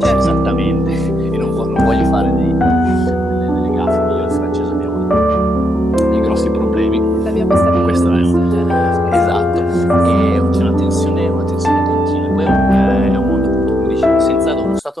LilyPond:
\new Staff \with { instrumentName = "Grand piano" } { \time 3/4 \key c \major \tempo 4 = 74 << { d''2 g''4 | fis''4. e''4. | d''4 c''4 r4 | d''4. g''8 f''4 |
d''2 a''4 | g''2 e''4 | } \\ { c,16 e16 b16 e16 e'16 g'16 a'16 g'16 c,16 e16 b16 e16 | e,16 fis16 b16 fis16 d'16 gis'16 a'16 gis'16 d'16 gis'16 d'16 fis16 | d,16 fis16 c'16 fis16 e'16 a'16 b'16 a'16 e'16 a'16 e'16 fis16 | f,16 f16 c'16 f16 f'16 aes'16 b'16 aes'16 f'16 aes'16 f'16 f16 |
f,16 g16 b16 g16 d'16 a'16 b'16 a'16 d'16 a'16 d'16 g16 | c,16 g16 b16 g16 e'16 g'16 a'16 g'16 e'16 g'16 e'16 g16 | } >> }